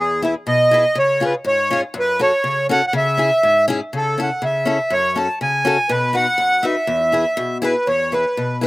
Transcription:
Already playing: steel-string acoustic guitar E2
0.00 accordion G#4
0.22 steel-string acoustic guitar E4 G#4 B4, accordion E5
0.47 steel-string acoustic guitar B2, accordion D#5
0.71 steel-string acoustic guitar E4 G#4 B4
0.95 steel-string acoustic guitar C#3, accordion C#5
1.20 steel-string acoustic guitar C#4 F4 G#4
1.25 accordion B4
1.45 steel-string acoustic guitar G#2, accordion C#5
1.70 steel-string acoustic guitar C#4 F4 G#4
1.94 steel-string acoustic guitar F#2
1.99 accordion B4
2.19 steel-string acoustic guitar C#4 F#4 A4, accordion C#5
2.44 steel-string acoustic guitar C#3
2.69 steel-string acoustic guitar C#4 F#4 A4, accordion F#5
2.87 accordion F#5
2.93 steel-string acoustic guitar C#3, accordion E5
3.17 steel-string acoustic guitar C#4 E4 G#4
3.43 steel-string acoustic guitar G#2
3.68 steel-string acoustic guitar C#4 E4 G#4
3.93 steel-string acoustic guitar C#3, accordion A4
4.18 steel-string acoustic guitar C#4 E4 A4
4.22 accordion F#5
4.42 steel-string acoustic guitar C#3, accordion E5
4.65 steel-string acoustic guitar C#4 E4 A4
4.90 steel-string acoustic guitar F#2, accordion C#5
5.16 steel-string acoustic guitar C#4 F#4 A4, accordion A5
5.41 steel-string acoustic guitar C#3, accordion G#5
5.65 steel-string acoustic guitar C#4 F#4 A4
5.89 steel-string acoustic guitar B2, accordion B4
6.13 steel-string acoustic guitar D#4 F#4 B4, accordion F#5
6.38 steel-string acoustic guitar F#2
6.62 steel-string acoustic guitar D#4 F#4 B4, accordion E5
6.87 steel-string acoustic guitar E2
7.12 steel-string acoustic guitar E4 G#4 B4
7.37 steel-string acoustic guitar B2
7.62 steel-string acoustic guitar E4 G#4 B4, accordion B4
7.87 steel-string acoustic guitar E2, accordion C#5
8.12 steel-string acoustic guitar E4 G#4 B4, accordion B4
8.37 steel-string acoustic guitar B2
8.61 steel-string acoustic guitar E4 G#4 B4

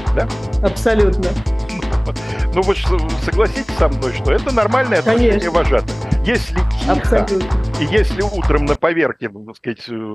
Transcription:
Already playing: sub bass A1, grand piano C4 E4 G4 A4
0.06 acid bass A2, kick, clap, closed hi-hat, shaker
0.20 acid bass A2, sub bass A2, closed hi-hat, shaker
0.29 acid bass A1, grand piano C4 E4 G4 A4, snare, clap, open hi-hat, shaker
0.43 acid bass A2, grand piano C4 E4 G4 A4, closed hi-hat, shaker
0.53 sub bass A1, acid bass A3, kick, closed hi-hat, shaker
0.66 acid bass A2, snare, shaker
0.76 acid bass A2, open hi-hat, shaker
0.89 sub bass A1, closed hi-hat, shaker
0.99 acid bass A2, kick, clap, closed hi-hat, shaker
1.13 closed hi-hat, shaker
1.23 sub bass A1, acid bass C3, snare, open hi-hat, shaker
1.36 acid bass A2, snare, closed hi-hat, shaker
1.46 sub bass A1, acid bass A2, grand piano C4 E4 G4 A4, kick, closed hi-hat, shaker
1.59 acid bass A2, closed hi-hat, shaker
1.69 acid bass A3, finger snap, open hi-hat, shaker
1.83 sub bass A1, grand piano C4 E4 G4 A4, finger snap, snare, closed hi-hat, shaker
1.92 acid bass A2, kick, clap, closed hi-hat, shaker
2.06 acid bass A2, sub bass A2, closed hi-hat, shaker
2.16 acid bass A1, grand piano C4 E4 G4 A4, snare, open hi-hat, shaker
2.29 acid bass A2, grand piano C4 E4 G4 A4, closed hi-hat, shaker
2.39 sub bass A1, acid bass A3, kick, closed hi-hat, shaker
2.52 acid bass A2, shaker
2.62 acid bass A2, open hi-hat, shaker
2.76 sub bass A1, closed hi-hat, shaker
2.85 acid bass A2, kick, clap, closed hi-hat, shaker
2.99 finger snap, closed hi-hat, shaker
3.09 sub bass A1, acid bass C3, snare, open hi-hat, shaker
3.22 acid bass A2, snare, closed hi-hat, shaker
3.32 sub bass A1, acid bass A2, grand piano C4 E4 G4 C5, kick, closed hi-hat, shaker
3.45 acid bass A2, closed hi-hat, shaker
3.55 acid bass A3, finger snap, open hi-hat, shaker
3.69 sub bass A1, grand piano C4 E4 G4 A4, finger snap, kick, snare, closed hi-hat, shaker
3.78 acid bass A2, kick, clap, closed hi-hat, shaker
3.92 acid bass A2, sub bass A2, closed hi-hat, shaker
4.02 acid bass A1, grand piano C4 E4 G4 A4, open hi-hat, shaker
4.15 acid bass A2, grand piano C4 E4 G4 A4, closed hi-hat, shaker
4.25 sub bass A1, acid bass A3, kick, closed hi-hat, reverse cymbal, shaker
4.38 acid bass A2, snare, closed hi-hat, shaker
4.49 acid bass A2, open hi-hat, shaker
4.62 sub bass A2, closed hi-hat, shaker
4.71 acid bass A2, clap, closed hi-hat, shaker
4.85 clap, closed hi-hat, shaker
4.95 acid bass C3, open hi-hat, shaker
5.08 acid bass A2, clap, closed hi-hat, shaker
5.18 sub bass A1, acid bass A2, grand piano C4 E4 G4 A4, kick, closed hi-hat, shaker
5.31 acid bass A2, closed hi-hat, shaker
5.42 acid bass A3, finger snap, open hi-hat, shaker
5.55 sub bass A1, grand piano C4 E4 G4 A4, finger snap, snare, closed hi-hat, shaker
5.64 acid bass A2, kick, clap, closed hi-hat, shaker
5.78 sub bass A2, acid bass A2, closed hi-hat, shaker
5.88 acid bass A1, grand piano C4 E4 G4 A4, snare, open hi-hat, shaker
6.01 acid bass A2, grand piano C4 E4 G4 A4, closed hi-hat, shaker
6.11 sub bass A1, acid bass A3, kick, closed hi-hat, shaker
6.24 acid bass A2, shaker
6.35 acid bass A2, open hi-hat, shaker
6.48 sub bass A1, closed hi-hat, shaker
6.57 acid bass A2, kick, clap, closed hi-hat, shaker
6.71 finger snap, closed hi-hat, shaker
6.81 sub bass A1, acid bass C3, snare, open hi-hat, shaker
6.94 acid bass A2, snare, closed hi-hat, shaker
7.04 sub bass A1, acid bass A2, grand piano C4 E4 G4 C5, kick, closed hi-hat, shaker
7.17 acid bass A2, closed hi-hat, shaker
7.28 acid bass A3, finger snap, open hi-hat, shaker
7.41 sub bass A1, grand piano C4 E4 G4 A4, finger snap, kick, snare, closed hi-hat, shaker
7.50 acid bass A2, kick, clap, closed hi-hat, shaker
7.64 acid bass A2, sub bass A2, closed hi-hat, shaker
7.74 acid bass A1, grand piano C4 E4 G4 A4, snare, clap, open hi-hat, shaker
7.87 acid bass A2, grand piano C4 E4 G4 A4, closed hi-hat, shaker
7.97 sub bass A1, acid bass A3, kick, closed hi-hat, shaker
8.10 acid bass A2, snare, shaker
8.21 acid bass A2, open hi-hat, shaker
8.34 sub bass A1, closed hi-hat, shaker
8.43 acid bass A2, kick, clap, closed hi-hat, shaker
8.57 closed hi-hat, shaker
8.67 sub bass A1, acid bass C3, snare, open hi-hat, shaker

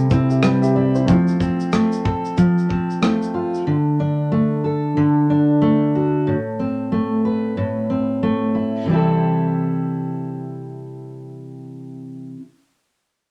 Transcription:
Already playing: steel-string acoustic guitar C3 G3 C4 E4 A4, grand piano G3 C4 E4 A4
0.10 steel-string acoustic guitar C4, grand piano E4 C5, kick, shaker
0.30 grand piano G4 E5, shaker
0.43 steel-string acoustic guitar G3, grand piano B4 G5, cross-stick, shaker
0.62 grand piano G4 E5, shaker
0.75 steel-string acoustic guitar E4, grand piano D5
0.95 grand piano E4 C5, shaker
1.06 steel-string acoustic guitar F3, grand piano A3 C4 F4, kick, shaker
1.10 grand piano C5
1.28 shaker
1.40 steel-string acoustic guitar C4, kick, shaker
1.60 shaker
1.72 steel-string acoustic guitar A3, cross-stick, shaker
1.92 shaker
2.05 steel-string acoustic guitar A4, kick
2.25 shaker
2.37 steel-string acoustic guitar F3, kick, shaker
2.58 shaker
2.69 steel-string acoustic guitar C4, kick
2.90 shaker
3.02 grand piano A3 C4 F4 C5, steel-string acoustic guitar A3, cross-stick, shaker
3.22 shaker
3.34 steel-string acoustic guitar F4
3.54 shaker
3.67 steel-string acoustic guitar D3
4.00 steel-string acoustic guitar D4
4.32 steel-string acoustic guitar A3
4.64 steel-string acoustic guitar A4
4.97 steel-string acoustic guitar D3
5.30 steel-string acoustic guitar D4
5.62 steel-string acoustic guitar A3
5.95 steel-string acoustic guitar F#4
6.27 steel-string acoustic guitar A2
6.59 steel-string acoustic guitar C4
6.92 steel-string acoustic guitar A3
7.25 steel-string acoustic guitar B4
7.57 steel-string acoustic guitar A2
7.90 steel-string acoustic guitar C4
8.23 steel-string acoustic guitar A3
8.55 steel-string acoustic guitar E4
8.85 steel-string acoustic guitar C3 E3 G3
8.91 steel-string acoustic guitar C4 E4 A4

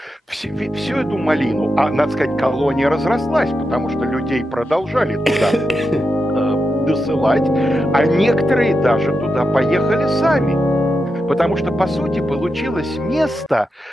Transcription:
0.43 tuba G#1, trombone G#3, euphonium C4, french horn section D#4, cornet G#4
0.85 trombone F3
1.21 trombone G3
1.53 trombone G#3, cornet C5
1.91 trombone G#3
2.25 trombone A#3
2.57 tuba D#2, euphonium C#4, french horn section C#4, cornet A#4
2.94 cornet G#4
3.30 cornet G4
3.65 trombone G3, french horn section C4, euphonium D#4, cornet G4
4.82 tuba G#1, trombone D#3, french horn section G#4, cornet D#5
5.21 euphonium G#3
5.59 euphonium A#3
5.97 euphonium C4
6.70 euphonium C#4
7.05 tuba G1, trombone E3, euphonium C4, french horn section A#4, cornet C#5
7.78 euphonium A#3
8.15 euphonium G3
9.21 tuba G#1, trombone D#3, french horn section G#4, cornet D#5
9.57 euphonium A#3
9.93 euphonium C4
10.27 tuba C#2, trombone F3, euphonium C#4, french horn section A#4, cornet C#5
11.03 euphonium A#3
11.39 tuba D#2, euphonium G#3, french horn section G#4, cornet C5
12.55 trombone D#3, french horn section G4, cornet A#4
12.95 cornet C5
13.34 cornet C#5

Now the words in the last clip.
всю, всю эту малину, а, надо сказать, колония разрослась, потому что людей продолжали туда э, досылать, а некоторые даже туда поехали сами. Потому что, по сути, получилось место,